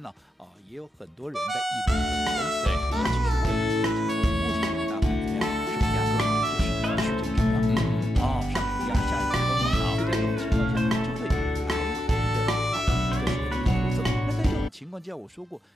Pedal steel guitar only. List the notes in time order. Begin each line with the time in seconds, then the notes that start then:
6.84 C#5 F5
6.97 A4 C5
7.23 A4
9.98 C5
10.52 F5
10.77 C5
10.91 A4
11.16 A4
13.12 D5
13.52 B4
13.65 F#4
13.91 F#4